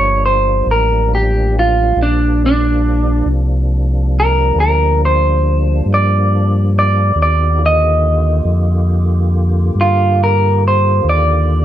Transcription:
Already playing: G1 F3 G3 A#3 D4 C#5
0.26 C5
0.66 A1
0.71 A#4
1.15 G4
1.59 F4
1.96 A#1 F3 G3 A#3 D4
2.03 D4
2.46 D4
3.25 C2
4.20 A#4
4.55 D2
4.60 A#4
5.05 C5
5.86 G2
5.94 D5
6.79 D5
7.15 D#2 B3 D#4 F#4 G#4
7.22 D5
7.58 D3 A#3 F4 G4
7.66 D#5
8.45 F2
9.75 G2
9.81 F4
10.24 A#4
10.68 C5
11.04 D#2
11.09 D5

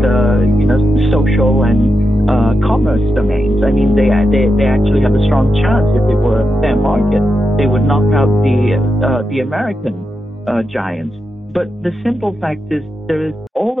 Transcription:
Already playing: G#1 G#2 G#3 B3 C#4 D#4
9.18 G#1 G#2

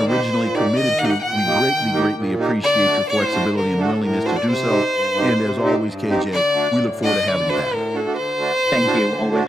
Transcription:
Already playing: D#3
0.08 A#3 D#4 G4 C5
0.31 A#2
0.54 A#3 D#4 G4 D5
0.77 D#3 D#5
0.99 A#3 D#4 G4 F#5
1.05 D#5
1.10 F#5
1.22 A#2 G5
1.46 A#3 D#4 G4
1.71 D#3
1.94 A#3 D#4 G4
2.17 A#2
2.38 A#3 D#4 G4
2.63 D3 D5
2.85 A3 D4 F#4
3.09 A2 C5
3.32 A3 D4 F#4
3.55 D3 A#4
3.78 A3 D4 F#4
3.82 A4
4.02 A2 A#4
4.25 A3 D4 F#4 C5
4.37 D5
4.48 C3 C5
4.69 C4 D#4 G4
4.94 G2
5.17 C4 D#4 G4
5.40 C3
5.63 C4 D#4 G4
5.86 G2
6.10 C4 D#4 G4
6.33 D3 D5
6.54 A3 D4 F#4
6.79 A2
7.02 A3 D4 F#4 D#5
7.25 D3 D5
7.49 A3 D4 F#4 C5
7.72 A2 A#4
7.94 D4 F#4 A4
8.05 A3 D4 F#4
8.17 D3 C5
8.40 A3 D4 F#4
8.64 A2
8.86 A3 D4 F#4
9.08 D3
9.31 A3 D4 F#4

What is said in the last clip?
originally committed to. We greatly, greatly appreciate your flexibility and willingness to do so. And as always, KJ, we look forward to having you back. Thank you. Always